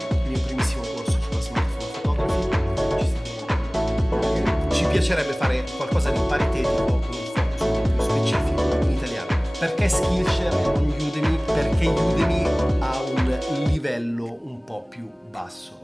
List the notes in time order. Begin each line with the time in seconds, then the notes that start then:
Already playing: C#4 C#5 C#6
0.00 snare, closed hi-hat, tambourine, shaker
0.11 kick, closed hi-hat, ride, tambourine, shaker
0.25 ride, tambourine, shaker
0.31 A4 F#5, tambourine
0.35 kick, open hi-hat, ride, shaker
0.49 closed hi-hat, tambourine, shaker
0.59 kick, snare, clap, closed hi-hat, ride, tambourine, shaker
0.73 tambourine, shaker
0.83 E4, open hi-hat, ride, tambourine, shaker
0.97 closed hi-hat, tambourine, shaker
1.07 kick, closed hi-hat, ride, tambourine, shaker
1.22 snare, tambourine, shaker
1.32 kick, snare, open hi-hat, ride, tambourine, shaker
1.39 B4
1.45 closed hi-hat, tambourine, shaker
1.56 kick, snare, clap, closed hi-hat, ride, tambourine, shaker
1.70 tambourine, shaker
1.80 snare, open hi-hat, ride, tambourine, shaker
1.94 snare, closed hi-hat, ride, tambourine, shaker
2.04 C#5 C#6, kick, closed hi-hat, ride, shaker
2.18 F#1 F#3 E4 F#4 A4 C#5, snare, tambourine, shaker
2.29 F#1 F#3 E4 F#4 A4 C#5, kick, open hi-hat, ride, tambourine, shaker
2.42 closed hi-hat, tambourine, shaker
2.53 F#2 F#3 E4 F#4 A4 E5, kick, snare, clap, closed hi-hat, ride, tambourine, shaker
2.67 shaker
2.76 F#1 G#3 E4 F#4 A4 C#5, snare, open hi-hat, ride, tambourine, shaker
2.91 F#1 G#3 E4 F#4 A4 C#5, closed hi-hat, tambourine, shaker
3.01 kick, closed hi-hat, ride, tambourine, shaker
3.15 snare, tambourine, shaker
3.25 open hi-hat, ride, tambourine, shaker
3.39 closed hi-hat, tambourine, shaker
3.49 kick, snare, clap, closed hi-hat, ride, tambourine, shaker
3.63 snare, shaker
3.74 A1 A3 C#4 E4 F#4 A4 E5, open hi-hat, tambourine, shaker
3.87 snare, closed hi-hat, tambourine, shaker
3.97 A4, kick, closed hi-hat, ride, tambourine, shaker
4.12 A1 A3 E4 F#4 A4 B4, ride, tambourine, shaker
4.18 A1 F#5, open hi-hat, ride
4.22 A3 E4 F#4 A4 C#5, tambourine, shaker
4.36 closed hi-hat, tambourine, shaker
4.46 D2 D3 E4 F#4 A4 E5, kick, snare, clap, closed hi-hat, ride, tambourine, shaker
4.60 shaker
4.71 D2 D3 E4 F#4 B4 D5, open hi-hat, ride, tambourine, shaker
4.84 D2 D3 E4 F#4 B4 D5, closed hi-hat, tambourine, shaker
4.92 B4, kick, closed hi-hat, ride, tambourine, shaker
5.08 snare, tambourine, shaker
5.19 snare, open hi-hat, ride, tambourine, shaker
5.32 closed hi-hat, tambourine, shaker
5.43 kick, snare, clap, closed hi-hat, ride, tambourine, shaker
5.57 snare, shaker
5.67 open hi-hat, ride, tambourine, shaker
5.81 closed hi-hat, tambourine, shaker
5.91 kick, closed hi-hat, ride, tambourine, shaker
6.05 F#1 F#3 E4 F#4 A4 C#5, snare, tambourine, shaker
6.16 F#1 F#3 E4 F#4 A4 C#5, kick, open hi-hat, ride, tambourine, shaker
6.29 closed hi-hat, tambourine, shaker
6.40 F#1 F#3 E4 F#4 A4 E5, kick, snare, clap, closed hi-hat, ride, tambourine, shaker
6.54 shaker
6.64 F#1 G#3 E4 F#4 A4 C#5, snare, open hi-hat, ride, tambourine, shaker
6.78 F#1 G#3 E4 F#4 A4 C#5, closed hi-hat, tambourine, shaker
6.88 kick, closed hi-hat, ride, tambourine, shaker
7.02 snare, tambourine, shaker
7.12 open hi-hat, ride, tambourine, shaker
7.26 closed hi-hat, tambourine, shaker
7.36 kick, snare, clap, closed hi-hat, ride, tambourine, shaker
7.51 snare, shaker
7.61 A1 A3 C#4 E4 F#4 A4 E5, open hi-hat, tambourine, shaker
7.75 snare, closed hi-hat, tambourine, shaker
7.85 kick, closed hi-hat, ride, tambourine, shaker
7.99 A1 A3 E4 F#4 A4 B4, ride, tambourine, shaker
8.05 A4 F#5, ride
8.09 A2 A3 E4 F#4 A4 C#5, open hi-hat, tambourine, shaker
8.23 closed hi-hat, tambourine, shaker
8.33 D2 D3 E4 F#4 A4 E5, kick, snare, clap, closed hi-hat, ride, tambourine, shaker
8.48 shaker
8.58 D2 D3 E4 F#4 B4 D5, open hi-hat, ride, tambourine, shaker
8.72 D2 D3 E4 F#4 B4 D5, closed hi-hat, tambourine, shaker
8.82 kick, closed hi-hat, ride, tambourine, shaker
8.96 B4, snare, tambourine, shaker
9.06 snare, open hi-hat, ride, tambourine, shaker
9.20 closed hi-hat, tambourine, shaker
9.30 kick, snare, clap, closed hi-hat, ride, tambourine, shaker
9.44 snare, tambourine, shaker
9.54 open hi-hat, ride, tambourine, shaker
9.68 closed hi-hat, tambourine, shaker
9.79 C#5 C#6, kick, closed hi-hat, ride, tambourine, shaker
9.92 F#1 F#3 E4 F#4 A4 C#5, snare, tambourine, shaker
10.03 F#1 F#3 E4 F#4 A4 C#5, kick, open hi-hat, ride, tambourine, shaker
10.16 closed hi-hat, tambourine, shaker
10.27 F#1 F#3 E4 F#4 A4 E5, kick, snare, clap, closed hi-hat, ride, tambourine, shaker
10.41 shaker
10.51 F#2 G#3 E4 F#4 A4 C#5, snare, open hi-hat, ride, tambourine, shaker
10.65 F#1 G#3 E4 F#4 A4 C#5, closed hi-hat, tambourine, shaker
10.75 kick, closed hi-hat, ride, tambourine, shaker
10.89 snare, tambourine, shaker
10.99 open hi-hat, ride, tambourine, shaker
11.13 closed hi-hat, tambourine, shaker
11.24 kick, snare, clap, closed hi-hat, ride, tambourine, shaker
11.38 snare, shaker
11.48 A1 A3 C#4 E4 F#4 A4 E5, open hi-hat, tambourine, shaker
11.62 snare, closed hi-hat, tambourine, shaker
11.72 A4, kick, closed hi-hat, ride, tambourine, shaker
11.86 A1 A3 E4 F#4 A4 B4, ride, tambourine, shaker
11.92 F#5
11.96 A1 A3 E4 F#4 A4 C#5, open hi-hat, ride, tambourine, shaker
12.10 closed hi-hat, tambourine, shaker
12.20 D2 D3 E4 F#4 A4 E5, kick, snare, clap, closed hi-hat, ride, tambourine, shaker
12.35 shaker
12.45 D2 D3 E4 F#4 B4 D5, open hi-hat, ride, tambourine, shaker
12.58 D2 D3 E4 F#4 B4 D5, closed hi-hat, tambourine, shaker
12.69 kick, closed hi-hat, ride, tambourine, shaker
12.83 snare, tambourine, shaker
12.87 B4
12.93 snare, open hi-hat, ride, tambourine, shaker
13.07 closed hi-hat, tambourine, shaker
13.17 kick, snare, clap, closed hi-hat, ride, tambourine, shaker
13.32 snare, shaker
13.41 open hi-hat, ride, tambourine, shaker
13.55 closed hi-hat, tambourine, shaker
13.65 kick, closed hi-hat, ride, tambourine, shaker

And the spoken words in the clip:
mio primissimo corso sulla smartphone photography, eh, ci stiamo lavorando con Gabriele. Ci piacerebbe fare qualcosa di paritetico con un focus un po' più specifico in italiano. Perché Skillshare e non Udemy? Perché Udemy ha un livello un po' più basso.